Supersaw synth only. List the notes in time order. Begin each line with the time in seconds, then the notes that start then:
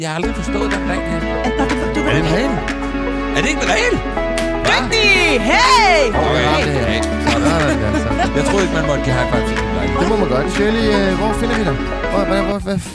0.23 B3 E4 A4 C#5
0.61 B3 E4 A4 C#5
0.85 B3 E4 A4 C#5
1.22 B3 E4 A4 C#5
1.59 B3 E4 A4 C#5
1.95 B3 E4 A4 C#5
2.20 A3 F#4 G#4 C#5
2.58 A3 F#4 G#4 C#5
2.82 A3 F#4 G#4 C#5
3.18 A3 F#4 G#4 C#5
3.56 A3 F#4 G#4 C#5
3.92 A3 F#4 G#4 C#5
4.17 B3 E4 G#4 E5
4.54 B3 E4 G#4 E5
4.79 B3 E4 G#4 E5
5.15 B3 E4 G#4 E5
5.53 B3 E4 G#4 E5
5.89 B3 E4 G#4 E5
6.13 A3 D4 F#4 D5
6.51 A3 D4 F#4 D5
6.76 A3 D4 F#4 D5
7.12 A3 D4 F#4 D5
7.49 A3 D4 F#4 D5
7.86 A3 D4 F#4 D5
8.10 B3 E4 A4 C#5
8.48 B3 E4 A4 C#5
8.72 B3 E4 A4 C#5
9.08 B3 E4 A4 C#5
9.46 B3 E4 A4 C#5
9.82 B3 E4 A4 C#5
10.07 A3 F#4 G#4 C#5
10.44 A3 F#4 G#4 C#5
10.69 A3 F#4 G#4 C#5
11.05 A3 F#4 G#4 C#5
11.43 A3 F#4 G#4 C#5
11.79 A3 F#4 G#4 C#5
12.04 B3 E4 G#4 E5
12.41 B3 E4 G#4 E5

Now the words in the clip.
Jeg har aldrig forstået den regel, Jasper. Nå, det, du vil Er det ikke en regel? Er det ikke en regel? Dygtig! Hey! Åh, jeg Hey! ramte det her. Hey, sådan. Sådan der, sådan der. Jeg troede ikke, man måtte give high five til din lejlighed. Det må man godt. Shirley, øh, hvor finder vi dig? Hvor, hvordan, hvor, hvad,